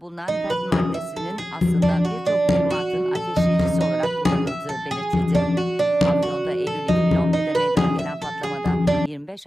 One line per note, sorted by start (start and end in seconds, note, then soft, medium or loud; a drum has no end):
0.28 0.50 D#4 medium
0.28 high conga soft
0.50 0.72 B4 medium
0.50 high conga soft
0.72 0.94 G#4 medium
0.72 high conga medium
0.94 1.16 E5 medium
0.94 high conga soft
1.16 1.38 A4 medium
1.16 high conga soft
1.38 1.81 G#4 medium
1.38 high conga soft
1.61 high conga medium
1.82 2.04 D4 medium
1.82 high conga medium
2.05 2.26 F#4 medium
2.05 high conga soft
2.26 2.69 D4 medium
2.26 high conga soft
2.49 high conga medium
2.70 3.13 F#4 medium
2.70 high conga soft
2.93 high conga soft
3.15 3.36 A4 medium
3.15 high conga soft
3.36 3.79 D#4 medium
3.36 high conga medium
3.59 high conga medium
3.81 4.02 D#4 medium
3.81 high conga soft
4.03 4.24 B4 medium
4.03 high conga soft
4.25 4.46 G#4 medium
4.25 high conga medium
4.47 4.68 E5 medium
4.47 high conga soft
4.69 4.90 A4 medium
4.69 high conga soft
4.91 5.34 G#4 medium
4.91 high conga soft
5.13 high conga medium
5.35 5.56 D4 medium
5.35 high conga medium
5.57 5.78 F#4 medium
5.57 high conga soft
5.79 6.22 D4 medium
5.79 high conga soft
6.01 high conga medium
6.22 6.66 F#4 medium
6.22 high conga soft
6.45 high conga soft
6.67 6.88 A4 medium
6.67 high conga soft
6.88 7.31 D#4 medium
6.88 high conga medium
7.11 high conga medium
7.33 7.55 D#4 medium
7.33 high conga soft
7.55 7.76 B4 medium
7.55 high conga soft
7.77 7.98 G#4 medium
7.77 high conga medium
7.99 8.20 E5 medium
7.99 high conga soft
8.22 8.43 A4 medium
8.22 high conga soft
8.43 8.86 G#4 medium
8.43 high conga soft
8.66 high conga medium
8.87 9.06 D4 medium
8.87 high conga medium